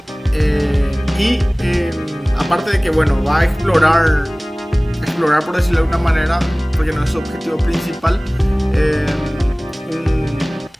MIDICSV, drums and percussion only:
0, 0, Header, 1, 2, 480
1, 0, Start_track
1, 0, Key_signature, -3, "minor"
1, 0, Tempo, 666667
1, 288, Time_signature, 4, 2, 24, 8
1, 7740, End_track
2, 0, Start_track
2, 0, Title_t, "Drums"
2, 55, Note_on_c, 9, 42, 79
2, 127, Note_off_c, 9, 42, 0
2, 184, Note_on_c, 9, 36, 89
2, 192, Note_on_c, 9, 42, 50
2, 256, Note_off_c, 9, 36, 0
2, 264, Note_off_c, 9, 42, 0
2, 289, Note_on_c, 9, 36, 122
2, 293, Note_on_c, 9, 42, 94
2, 361, Note_off_c, 9, 36, 0
2, 365, Note_off_c, 9, 42, 0
2, 431, Note_on_c, 9, 42, 58
2, 437, Note_on_c, 9, 38, 39
2, 503, Note_off_c, 9, 42, 0
2, 509, Note_off_c, 9, 38, 0
2, 535, Note_on_c, 9, 36, 110
2, 543, Note_on_c, 9, 42, 65
2, 607, Note_off_c, 9, 36, 0
2, 615, Note_off_c, 9, 42, 0
2, 670, Note_on_c, 9, 42, 55
2, 742, Note_off_c, 9, 42, 0
2, 776, Note_on_c, 9, 42, 93
2, 778, Note_on_c, 9, 38, 122
2, 783, Note_on_c, 9, 39, 95
2, 848, Note_off_c, 9, 42, 0
2, 850, Note_off_c, 9, 38, 0
2, 855, Note_off_c, 9, 39, 0
2, 911, Note_on_c, 9, 42, 51
2, 983, Note_off_c, 9, 42, 0
2, 1010, Note_on_c, 9, 42, 82
2, 1014, Note_on_c, 9, 36, 102
2, 1082, Note_off_c, 9, 42, 0
2, 1086, Note_off_c, 9, 36, 0
2, 1143, Note_on_c, 9, 42, 52
2, 1215, Note_off_c, 9, 42, 0
2, 1248, Note_on_c, 9, 42, 106
2, 1320, Note_off_c, 9, 42, 0
2, 1382, Note_on_c, 9, 42, 61
2, 1454, Note_off_c, 9, 42, 0
2, 1496, Note_on_c, 9, 42, 80
2, 1568, Note_off_c, 9, 42, 0
2, 1627, Note_on_c, 9, 36, 85
2, 1637, Note_on_c, 9, 42, 57
2, 1699, Note_off_c, 9, 36, 0
2, 1709, Note_off_c, 9, 42, 0
2, 1727, Note_on_c, 9, 42, 92
2, 1735, Note_on_c, 9, 38, 127
2, 1740, Note_on_c, 9, 39, 102
2, 1799, Note_off_c, 9, 42, 0
2, 1807, Note_off_c, 9, 38, 0
2, 1812, Note_off_c, 9, 39, 0
2, 1871, Note_on_c, 9, 42, 50
2, 1943, Note_off_c, 9, 42, 0
2, 1966, Note_on_c, 9, 36, 95
2, 1972, Note_on_c, 9, 42, 79
2, 2038, Note_off_c, 9, 36, 0
2, 2044, Note_off_c, 9, 42, 0
2, 2110, Note_on_c, 9, 42, 52
2, 2182, Note_off_c, 9, 42, 0
2, 2208, Note_on_c, 9, 36, 122
2, 2211, Note_on_c, 9, 42, 94
2, 2280, Note_off_c, 9, 36, 0
2, 2283, Note_off_c, 9, 42, 0
2, 2348, Note_on_c, 9, 42, 60
2, 2420, Note_off_c, 9, 42, 0
2, 2454, Note_on_c, 9, 36, 108
2, 2461, Note_on_c, 9, 42, 65
2, 2526, Note_off_c, 9, 36, 0
2, 2533, Note_off_c, 9, 42, 0
2, 2588, Note_on_c, 9, 42, 56
2, 2660, Note_off_c, 9, 42, 0
2, 2695, Note_on_c, 9, 42, 90
2, 2696, Note_on_c, 9, 38, 119
2, 2701, Note_on_c, 9, 39, 96
2, 2767, Note_off_c, 9, 42, 0
2, 2768, Note_off_c, 9, 38, 0
2, 2773, Note_off_c, 9, 39, 0
2, 2829, Note_on_c, 9, 42, 54
2, 2901, Note_off_c, 9, 42, 0
2, 2928, Note_on_c, 9, 42, 80
2, 2934, Note_on_c, 9, 36, 98
2, 3000, Note_off_c, 9, 42, 0
2, 3006, Note_off_c, 9, 36, 0
2, 3063, Note_on_c, 9, 42, 52
2, 3135, Note_off_c, 9, 42, 0
2, 3167, Note_on_c, 9, 42, 101
2, 3239, Note_off_c, 9, 42, 0
2, 3301, Note_on_c, 9, 42, 60
2, 3373, Note_off_c, 9, 42, 0
2, 3405, Note_on_c, 9, 36, 102
2, 3414, Note_on_c, 9, 42, 80
2, 3477, Note_off_c, 9, 36, 0
2, 3486, Note_off_c, 9, 42, 0
2, 3555, Note_on_c, 9, 42, 58
2, 3627, Note_off_c, 9, 42, 0
2, 3647, Note_on_c, 9, 42, 89
2, 3655, Note_on_c, 9, 38, 127
2, 3660, Note_on_c, 9, 39, 104
2, 3719, Note_off_c, 9, 42, 0
2, 3727, Note_off_c, 9, 38, 0
2, 3732, Note_off_c, 9, 39, 0
2, 3792, Note_on_c, 9, 42, 50
2, 3864, Note_off_c, 9, 42, 0
2, 3893, Note_on_c, 9, 42, 82
2, 3965, Note_off_c, 9, 42, 0
2, 4023, Note_on_c, 9, 36, 89
2, 4031, Note_on_c, 9, 42, 51
2, 4095, Note_off_c, 9, 36, 0
2, 4103, Note_off_c, 9, 42, 0
2, 4128, Note_on_c, 9, 36, 127
2, 4131, Note_on_c, 9, 42, 95
2, 4200, Note_off_c, 9, 36, 0
2, 4203, Note_off_c, 9, 42, 0
2, 4268, Note_on_c, 9, 42, 60
2, 4274, Note_on_c, 9, 38, 37
2, 4340, Note_off_c, 9, 42, 0
2, 4346, Note_off_c, 9, 38, 0
2, 4374, Note_on_c, 9, 36, 109
2, 4381, Note_on_c, 9, 42, 64
2, 4446, Note_off_c, 9, 36, 0
2, 4453, Note_off_c, 9, 42, 0
2, 4508, Note_on_c, 9, 42, 54
2, 4580, Note_off_c, 9, 42, 0
2, 4614, Note_on_c, 9, 42, 90
2, 4616, Note_on_c, 9, 38, 117
2, 4621, Note_on_c, 9, 39, 95
2, 4686, Note_off_c, 9, 42, 0
2, 4688, Note_off_c, 9, 38, 0
2, 4693, Note_off_c, 9, 39, 0
2, 4747, Note_on_c, 9, 42, 53
2, 4819, Note_off_c, 9, 42, 0
2, 4846, Note_on_c, 9, 42, 83
2, 4853, Note_on_c, 9, 36, 101
2, 4918, Note_off_c, 9, 42, 0
2, 4925, Note_off_c, 9, 36, 0
2, 4981, Note_on_c, 9, 42, 53
2, 5053, Note_off_c, 9, 42, 0
2, 5086, Note_on_c, 9, 42, 102
2, 5158, Note_off_c, 9, 42, 0
2, 5221, Note_on_c, 9, 42, 60
2, 5293, Note_off_c, 9, 42, 0
2, 5336, Note_on_c, 9, 42, 80
2, 5408, Note_off_c, 9, 42, 0
2, 5467, Note_on_c, 9, 36, 86
2, 5476, Note_on_c, 9, 42, 57
2, 5539, Note_off_c, 9, 36, 0
2, 5548, Note_off_c, 9, 42, 0
2, 5568, Note_on_c, 9, 42, 90
2, 5576, Note_on_c, 9, 38, 125
2, 5581, Note_on_c, 9, 39, 103
2, 5640, Note_off_c, 9, 42, 0
2, 5648, Note_off_c, 9, 38, 0
2, 5653, Note_off_c, 9, 39, 0
2, 5712, Note_on_c, 9, 42, 52
2, 5784, Note_off_c, 9, 42, 0
2, 5807, Note_on_c, 9, 36, 97
2, 5814, Note_on_c, 9, 42, 81
2, 5879, Note_off_c, 9, 36, 0
2, 5886, Note_off_c, 9, 42, 0
2, 5952, Note_on_c, 9, 42, 52
2, 6024, Note_off_c, 9, 42, 0
2, 6049, Note_on_c, 9, 36, 126
2, 6052, Note_on_c, 9, 42, 95
2, 6121, Note_off_c, 9, 36, 0
2, 6124, Note_off_c, 9, 42, 0
2, 6189, Note_on_c, 9, 42, 59
2, 6261, Note_off_c, 9, 42, 0
2, 6294, Note_on_c, 9, 36, 111
2, 6301, Note_on_c, 9, 42, 66
2, 6366, Note_off_c, 9, 36, 0
2, 6373, Note_off_c, 9, 42, 0
2, 6428, Note_on_c, 9, 42, 56
2, 6500, Note_off_c, 9, 42, 0
2, 6534, Note_on_c, 9, 42, 90
2, 6536, Note_on_c, 9, 38, 123
2, 6541, Note_on_c, 9, 39, 98
2, 6606, Note_off_c, 9, 42, 0
2, 6608, Note_off_c, 9, 38, 0
2, 6613, Note_off_c, 9, 39, 0
2, 6668, Note_on_c, 9, 42, 53
2, 6740, Note_off_c, 9, 42, 0
2, 6769, Note_on_c, 9, 42, 82
2, 6774, Note_on_c, 9, 36, 101
2, 6841, Note_off_c, 9, 42, 0
2, 6846, Note_off_c, 9, 36, 0
2, 6903, Note_on_c, 9, 42, 51
2, 6975, Note_off_c, 9, 42, 0
2, 7007, Note_on_c, 9, 42, 106
2, 7079, Note_off_c, 9, 42, 0
2, 7142, Note_on_c, 9, 42, 61
2, 7214, Note_off_c, 9, 42, 0
2, 7245, Note_on_c, 9, 36, 103
2, 7256, Note_on_c, 9, 42, 80
2, 7317, Note_off_c, 9, 36, 0
2, 7328, Note_off_c, 9, 42, 0
2, 7396, Note_on_c, 9, 42, 57
2, 7468, Note_off_c, 9, 42, 0
2, 7488, Note_on_c, 9, 42, 93
2, 7496, Note_on_c, 9, 38, 126
2, 7501, Note_on_c, 9, 39, 103
2, 7560, Note_off_c, 9, 42, 0
2, 7568, Note_off_c, 9, 38, 0
2, 7573, Note_off_c, 9, 39, 0
2, 7632, Note_on_c, 9, 42, 52
2, 7704, Note_off_c, 9, 42, 0
2, 7740, End_track
0, 0, End_of_file